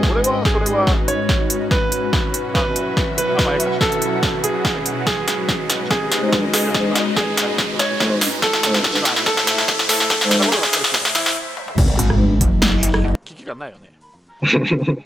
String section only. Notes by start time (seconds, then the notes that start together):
Already playing: G#3 C#4 F#4 B4 D#5
2.56 E5
5.07 G#3
5.55 D#5
8.42 E4
8.58 A3
9.15 C5
9.31 E5